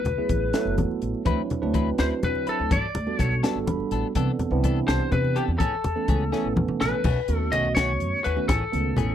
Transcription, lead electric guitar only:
Already playing: B4
2.00 C5
2.24 B4
2.49 A4
2.72 D5
3.19 C#5
4.88 C5
5.12 B4
5.36 G4
5.58 A4
6.81 B4
7.36 A4
7.52 D#5
7.75 C#5
8.24 B4
8.48 A4

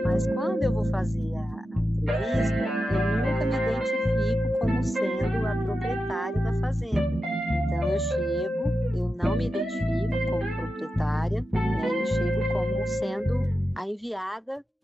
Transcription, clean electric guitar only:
Already playing: C5
2.08 C5 E5
2.37 C5 E5
2.65 A4 D5
2.93 A4 D5
3.23 G4 C5
3.52 G4 C5
3.81 C5
4.68 A4
4.96 C5
5.23 G4
5.65 F#4
5.81 G4
6.96 D5
7.23 F5
7.82 D5
8.11 C5
9.26 D5
9.54 E5
10.12 C5
10.41 A4
11.56 A4
11.83 C5
12.41 C5

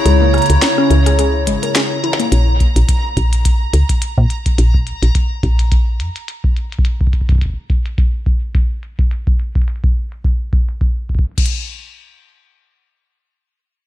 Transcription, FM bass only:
0.06 C#2
0.50 C#2
0.91 C#2
1.47 G#1
2.32 A#1
2.76 A#1
3.17 A#1
3.73 C#2
4.18 A#2
4.58 A#1
5.03 A#1
5.43 A#1
6.00 F2

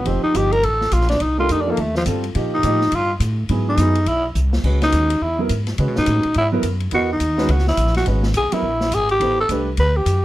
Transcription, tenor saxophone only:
0.07 C4
0.24 D#4
0.36 G4
0.52 A#4
0.64 A4
0.93 F4
1.09 D4
1.22 D#4
1.40 F4
1.52 D#4
1.61 D4
1.71 A#3
1.80 A3
1.97 F3
2.54 D#4
2.95 F4
3.69 D#4
4.08 E4
4.84 D#4
5.23 E4
5.98 D#4
6.38 E4
6.94 F#4
7.12 D#4
7.51 F#4
7.68 E4
7.97 F#4
8.37 G#4
8.53 E4
8.94 G#4
9.11 G4
9.40 A4
9.80 B4
9.97 G4

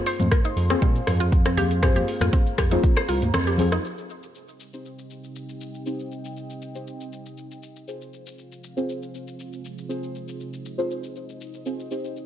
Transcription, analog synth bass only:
0.20 F2
0.56 F2
0.82 A#2
1.07 F2
2.21 F2
2.58 F2
3.09 C2
3.22 D#2
3.34 F2

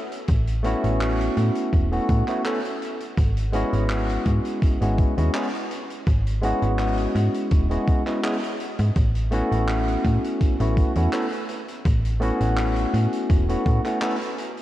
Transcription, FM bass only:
0.28 A1
0.84 A1
1.37 A2
1.73 E1
2.09 A2
3.18 G#1
3.73 G#1
4.26 G#2
4.62 G#1
4.82 G#1
5.18 D#2
6.07 G#1
6.62 G#1
7.15 G#2
7.51 D#1
8.79 G#2
8.96 A1
9.52 A1
10.05 A2
10.41 A1
10.60 A1
10.96 E2
11.85 A1
12.41 A1
12.94 A2
13.30 E1
13.66 A2

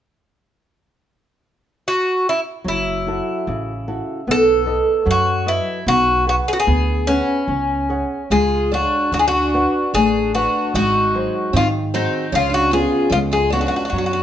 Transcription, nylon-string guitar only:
2.64 F#3
3.07 E4 F#4 A4
3.47 C#3
3.88 E4 F#4 A4
4.28 B3
4.66 A4 B4 D#5
5.06 F#3
5.46 A4 B4 D#5
5.87 B3
6.26 G#4 B4 F#5
6.67 B3
7.08 G#4 B4 F#5
7.49 C#4
7.89 G#4 C#5 F#5
8.31 G#3
8.72 G#4 C#5 F5
9.14 D4
9.54 B4 D5 F#5
9.96 A3
10.35 B4 D5 F#5
10.76 G#3
11.14 F#3 G#4 C5
11.55 D#3
11.94 F#4 G#4 C5
12.33 C#3
12.73 B3 C#4 F4
13.14 G#3
13.52 B3 C#4 F4
13.94 F#3

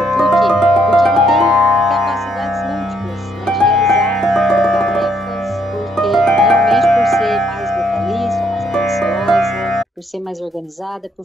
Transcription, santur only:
Already playing: D5
0.00 C5
0.19 D#5
0.32 F5
0.49 D#5
0.62 F5
0.76 G5
0.93 F5
1.05 G5
1.16 G#5
1.28 A#5
1.40 C6
3.47 G5
3.60 G#5
3.89 G5
4.23 F5
4.36 D#5
4.50 D5
4.57 D5
4.64 D5
4.73 D5
4.81 D5
4.88 D5
4.95 D5
5.02 D5
5.97 D#5
6.14 F5
6.27 G5
6.38 G#5
6.50 G5
6.71 G5
6.83 F5
7.12 G5
8.74 D5
9.02 D#5
9.28 F5

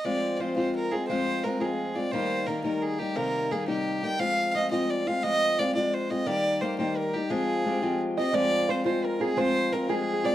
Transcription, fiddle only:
0.05 D5
0.36 D5
0.41 C5
0.56 C5
0.76 A#4
0.91 G#4
1.08 C5
1.44 A#4
1.61 G#4
1.95 D5
2.11 C5
2.47 A#4
2.64 A#4
2.82 G#4
2.99 G4
3.16 A#4
3.51 G#4
3.68 G4
4.04 G5
4.20 F5
4.51 D#5 F5
4.71 D#5
4.90 D5
5.07 F5
5.23 D#5
5.59 D5
5.75 D5
5.94 C5
6.11 D#5
6.27 D5
6.61 C5
6.78 C5
6.97 A#4
7.14 G4
7.30 G#4
8.18 D#5
8.34 D5
8.71 C5
8.86 C5
9.05 A#4
9.21 G#4
9.39 C5
9.73 A#4
9.90 G#4
10.25 D5

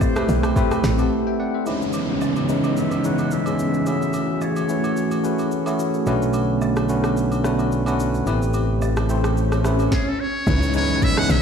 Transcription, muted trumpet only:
2.78 E5
3.06 F#5
3.33 E5
3.88 E5
4.43 C#5
9.93 G#4
10.08 A4
10.20 C#5
10.76 C#5
11.03 E5
11.19 F#5
11.31 E5

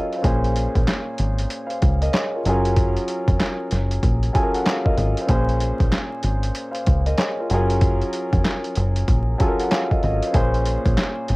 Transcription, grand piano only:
Already playing: F#3 C#4 F4 G#4 A4 A#4 C#5 D#5 F5 F#5 G#5
0.16 C5 F5
0.22 A#2 A#3 C#4 G#4 C5
1.67 C5 F5
2.01 A#4 D#5
2.13 G#4 C#5
2.35 F4 A#4
2.46 F#3 C#4 F4 G#4 A#4
4.33 F#3 C#4 F4 G#4 A4 G#5
4.43 A#4
4.54 F#5
4.66 G#4 C#5 F5
4.85 A#4 D#5 F5
4.99 D#5
5.21 C5 F5
5.27 A#2 A#3 C#4 G#4 C5
6.72 C5 F5
7.06 A#4 D#5
7.18 G#4 C#5
7.40 F4 A#4
7.51 F#3 C#4 F4 G#4 A#4
9.38 F#3 C#4 F4 G#4 A4 G#5
9.48 A#4
9.60 F#5
9.71 G#4 C#5 F5
9.90 A#4 D#5 F5
10.04 D#5
10.26 C5 F5
10.33 A#2 A#3 C#4 G#4 C5

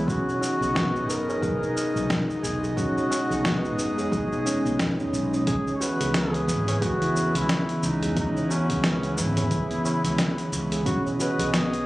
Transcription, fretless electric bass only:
0.08 B1
0.61 B1
1.09 F#1
1.42 B1
1.95 B1
2.43 B1
2.77 B1
3.30 B1
3.78 F#1
4.12 B1
4.65 B1
5.13 B1
5.47 C#2
6.00 C#2
6.47 G#1
6.82 C#2
7.35 C#2
7.83 C#2
8.17 C#2
8.70 C#2
9.17 G#1
9.51 C#2
10.04 C#2
10.52 C#2
10.86 B1
11.39 B1

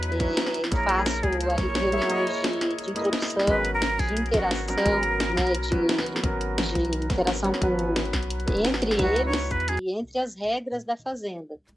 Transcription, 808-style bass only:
Already playing: E2
0.72 A#1
1.23 C#2
1.67 A#1
3.47 G#1
3.99 B1
4.43 G#1
4.86 G#1
5.37 B1
6.24 G#1
6.75 B1
7.19 G#1
7.62 G#1
8.13 B1
8.48 D#1
8.65 G#1
8.99 C#2
9.51 E2

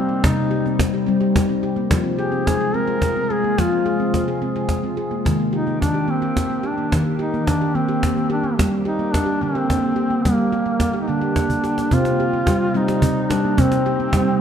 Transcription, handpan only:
Already playing: G3
0.09 A#3
0.25 C3
0.37 C4
0.51 G4
0.66 C4
0.94 G4
1.06 G3 C4
1.21 G4
1.49 C4
1.63 G4
1.76 A#3
1.91 F3
2.04 C4
2.19 G#4
2.32 C4
2.61 G#4
2.74 C4
2.88 G#4
3.16 C4
3.30 G#4
3.44 A#3
3.58 F3
3.72 C4
3.86 G#4
4.00 C4
4.28 G#4
4.42 C4
4.56 G#4
4.84 C4
4.97 G#4
5.11 A#3
5.25 D#3
5.40 A#3
5.53 G4
5.67 A#3
5.94 G4
6.08 A#3
6.22 G4
6.50 A#3
6.63 G4
6.78 A#3
6.93 D#3
7.05 A#3
7.19 G4
7.34 A#3
7.61 G4
7.75 A#3
7.89 G4
8.16 A#3
8.30 G4
8.44 A#3
8.59 G3
8.72 C4
8.85 G4
8.99 A#3
9.26 G4
9.41 D3 A#3
9.55 G4
9.82 A#3
9.96 G4
10.10 A#3
10.26 G3
10.38 C4
10.53 G4
10.66 A#3
10.93 G4
11.08 D3 A#3
11.21 G4
11.50 A#3
11.64 G4
11.78 A#3
11.92 C3 C4
12.20 G4
12.33 C4
12.47 G3 G4
12.74 G3 C4
12.88 G4
13.02 C4
13.30 G3 G4
13.45 A#3
13.57 C3 C4
13.86 G4
14.00 C4
14.13 G3 G4

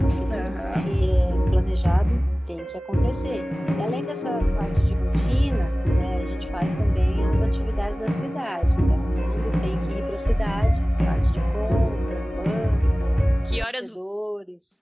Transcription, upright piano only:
0.00 F#3 C#4 D#4 A#4
1.29 F#3 C#4 D#4 A#4
2.92 F#3 C#4 D#4
2.97 A#4
4.22 F#3 C#4 D#4 A#4
5.85 F#3 C#4 D#4
5.89 A#4
7.15 F#3 C#4 D#4 A#4
8.78 F#3 C#4 D#4
8.83 A#4
11.70 F#3 C#4 D#4
11.75 A#4

